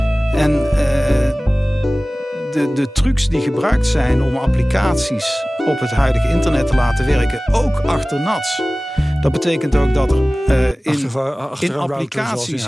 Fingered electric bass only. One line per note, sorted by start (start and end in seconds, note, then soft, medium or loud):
0.00 0.67 A1 medium
0.72 1.05 G1 medium
1.10 1.28 A1 medium
1.47 2.00 G1 loud
2.97 3.31 F#1 medium
3.72 4.06 A1 loud
4.10 4.28 C2 medium
4.47 5.00 B1 loud
5.97 6.68 A1 medium
6.72 7.06 G1 medium
7.10 7.28 A1 medium
7.48 8.01 G1 medium
8.98 9.32 D2 loud
9.72 10.06 A1 loud
10.10 10.28 C2 medium
10.48 10.71 B1 loud